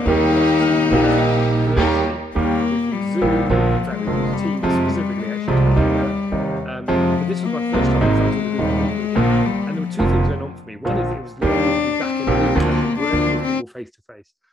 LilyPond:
<<
  \new Staff \with { instrumentName = "String section" } { \time 4/4 \key ees \major \tempo 4 = 106 <bes ees' g'>4. <bes ees' g'>4. <bes ees' g'>8 r8 | r1 | r1 | r1 |
r1 | r1 | }
  \new Staff \with { instrumentName = "Hollow-body jazz guitar" } { \time 4/4 \key ees \major r4 bes8. d'16 ees'4 bes'4 | r1 | r1 | r1 |
r1 | r1 | }
  \new Staff \with { instrumentName = "Cello" } { \clef bass \time 4/4 \key ees \major ees'2. r4 | bes4 g4 f8. aes8. g8 | f8 g8 aes8 g2 r8 | f4 bes4 aes4 g8 aes8 |
bes8 g8 f4 r2 | d'4 c'4 bes8. d'8. c'8 | }
  \new Staff \with { instrumentName = "Grand piano" } { \clef bass \time 4/4 \key ees \major <ees, ees g bes g'>4. <bes,, bes, ees g bes g'>4. <ees, ees g bes g'>8 r8 | <ees, ees g bes g'>8 r4 <bes,, bes, ees g bes g'>8 <bes,, bes, d f bes f'>8 r8 <f,, f, d f bes f'>8 r8 | <f, c f aes f'>8 r4 <c, c f aes f'>8 <ees, c ees g ees'>8 r8 <ees, c ees g ees'>8 r8 | <f, c f aes f'>8 r4 <c, c f aes f'>8 <aes,, aes, c ees aes ees'>8 r8 <ees,, ees, c ees aes ees'>8 r8 |
<bes,, bes, d f bes f'>8 r4 <f,, f, d f bes f'>8 r4 <bes,, bes, d f bes f'>8 r8 | <ees, ees g bes g'>8 r4 <bes,, bes, ees g bes g'>8 <d, d f bes f'>8 r8 <d, d f bes f'>8 r8 | }
  \new Staff \with { instrumentName = "Upright bass" } { \clef bass \time 4/4 \key ees \major ees,4. bes,,4. ees,8 r8 | ees,8 r4 bes,,8 bes,,8 r8 f,,8 r8 | f,8 r4 c,8 ees,8 r8 ees,8 r8 | f,8 r4 c,8 aes,,8 r8 ees,8 r8 |
bes,,8 r4 f,,8 r4 bes,,8 r8 | ees,8 r4 bes,,8 d,8 r8 d,8 r8 | }
>>